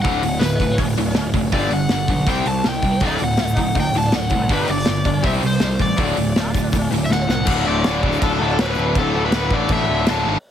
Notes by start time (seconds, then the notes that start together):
0.02 D1 D2 A2 D3 F#5, kick, open hi-hat
0.22 D1 D2 A2, open hi-hat
0.39 D1 D2 A2 B4, snare, open hi-hat
0.60 D1 D2 A2, kick, open hi-hat
0.78 D1 D2 A2, kick, open hi-hat
0.96 D1 D2 A2, open hi-hat
1.14 D1 D2 A2, snare, open hi-hat
1.34 F#1 D2 A2, kick, open hi-hat
1.52 G1 G2 D3 G3 D5, kick, open hi-hat
1.70 G1 G2 D3 F#5, open hi-hat
1.89 G1 G2 D3, snare, open hi-hat
2.07 B1 G2 D3, kick, open hi-hat
2.26 C2 C3 G3 C4, kick, open hi-hat
2.30 G5
2.46 C2 C3 G3 A5, open hi-hat
2.64 C2 C3 G3, snare, open hi-hat
2.68 G5
2.82 C2 C3 G3, kick, open hi-hat
3.00 D1 D2 A2 D3, kick, open hi-hat
3.06 D5
3.19 D1 D2 A2, open hi-hat
3.24 F#5
3.37 D1 D2 A2, snare, open hi-hat
3.56 D1 D2 A2, kick, open hi-hat
3.75 D1 D2 A2, kick, open hi-hat
3.80 G5
3.94 D1 D2 A2, open hi-hat
3.98 A5
4.12 D1 D2 A2 F#5, snare, open hi-hat
4.30 C2 D2 A2, kick, open hi-hat
4.49 G1 G2 D3 G3 B4, kick, open hi-hat
4.67 G1 G2 D3 D5, open hi-hat
4.85 G1 G2 D3, snare, open hi-hat
5.05 G1 G2 D3, kick, open hi-hat
5.22 C2 C3 G3 C4 E5, kick, open hi-hat
5.41 C2 C3 G3, open hi-hat
5.46 C5
5.60 C2 C3 G3, snare, open hi-hat
5.79 A1 C3 G3 D5, kick, open hi-hat
5.96 D1 D2 A2 D3, kick, open hi-hat
6.17 D1 D2 A2, open hi-hat
6.36 D1 D2 A2, snare, open hi-hat
6.54 D1 D2 A2, kick, open hi-hat
6.72 D1 D2 A2, kick, open hi-hat
6.91 D1 D2 A2, open hi-hat
7.06 E5
7.10 D1 D2 A2 F#5, snare
7.27 C2 D2 A2 F#5, snare
7.45 D1 D2 A2 D3, kick, crash
7.50 D2 D3
7.65 D1 D2 A2 D3 D5
7.70 A2
7.84 D1 D2 A2 D3, snare, crash
8.02 D2 A2 D3, kick
8.22 D1 D2 A2 D3 A4, kick, crash
8.40 D1 D2 A2 D3 A4
8.58 D1 D2 A2 D3 B4, snare, crash
8.77 D1 D2 A2 D3
8.95 D1 D2 A2 D3 A4, kick, crash
9.14 D1 D2 A2 D3
9.25 B4
9.32 D1 D2 A2 D3, snare, crash
9.51 A1 D2 A2 D3 D5, kick
9.69 A1 D2 A2 D3, kick, crash
9.73 E5
9.89 D1 D2 A2 D3
10.06 D1 D2 A2 D3 A5, snare, crash
10.27 G#1 D2 A2 D3 A5